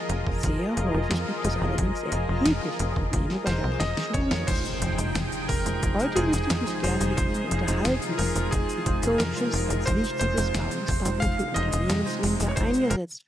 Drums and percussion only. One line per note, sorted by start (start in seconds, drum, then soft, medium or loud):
0.09 closed hi-hat medium
0.27 kick medium
0.43 kick loud
0.43 closed hi-hat medium
0.77 closed hi-hat medium
1.11 snare loud
1.11 closed hi-hat medium
1.44 closed hi-hat medium
1.78 kick loud
1.78 closed hi-hat medium
2.12 closed hi-hat medium
2.46 snare loud
2.46 closed hi-hat loud
2.79 closed hi-hat medium
2.96 kick medium
3.13 kick loud
3.13 closed hi-hat medium
3.30 snare soft
3.47 snare medium
3.47 closed hi-hat medium
3.80 snare medium
3.80 closed hi-hat medium
3.97 snare medium
4.14 kick loud
4.14 closed hi-hat medium
4.31 snare medium
4.48 kick loud
4.48 closed hi-hat medium
4.48 crash loud
4.48 shaker soft
4.65 shaker soft
4.82 closed hi-hat medium
4.99 closed hi-hat medium
4.99 shaker medium
5.15 snare loud
5.15 closed hi-hat medium
5.15 shaker soft
5.32 closed hi-hat soft
5.32 shaker soft
5.49 kick loud
5.49 open hi-hat medium
5.66 closed hi-hat medium
5.66 shaker medium
5.83 kick loud
5.83 closed hi-hat medium
5.83 shaker soft
6.00 shaker soft
6.16 closed hi-hat medium
6.33 closed hi-hat medium
6.33 shaker medium
6.50 snare loud
6.50 closed hi-hat medium
6.50 shaker soft
6.67 shaker soft
6.84 open hi-hat medium
7.01 closed hi-hat medium
7.01 shaker medium
7.18 kick loud
7.18 closed hi-hat medium
7.18 shaker soft
7.34 shaker soft
7.51 closed hi-hat medium
7.68 closed hi-hat medium
7.68 shaker medium
7.85 snare loud
7.85 closed hi-hat medium
7.85 shaker soft
8.02 closed hi-hat soft
8.02 shaker soft
8.19 open hi-hat medium
8.36 closed hi-hat medium
8.36 shaker medium
8.52 kick loud
8.52 closed hi-hat medium
8.52 shaker soft
8.69 shaker soft
8.86 kick loud
8.86 closed hi-hat medium
9.03 closed hi-hat medium
9.03 shaker medium
9.20 snare loud
9.20 closed hi-hat medium
9.20 shaker medium
9.37 shaker soft
9.53 open hi-hat medium
9.70 closed hi-hat medium
9.70 shaker medium
9.87 kick loud
9.87 closed hi-hat medium
9.87 shaker soft
10.04 shaker soft
10.21 closed hi-hat medium
10.38 closed hi-hat medium
10.38 shaker medium
10.55 snare loud
10.55 closed hi-hat medium
10.55 shaker medium
10.71 closed hi-hat soft
10.71 shaker soft
10.88 kick loud
10.88 open hi-hat medium
11.05 closed hi-hat medium
11.05 shaker medium
11.22 kick loud
11.22 closed hi-hat medium
11.22 shaker soft
11.39 shaker soft
11.56 closed hi-hat medium
11.73 closed hi-hat medium
11.73 shaker medium
11.90 snare loud
11.90 closed hi-hat medium
11.90 shaker medium
12.07 shaker soft
12.23 open hi-hat medium
12.40 closed hi-hat medium
12.40 shaker medium
12.57 kick loud
12.57 closed hi-hat medium
12.57 shaker medium
12.74 shaker soft
12.91 closed hi-hat medium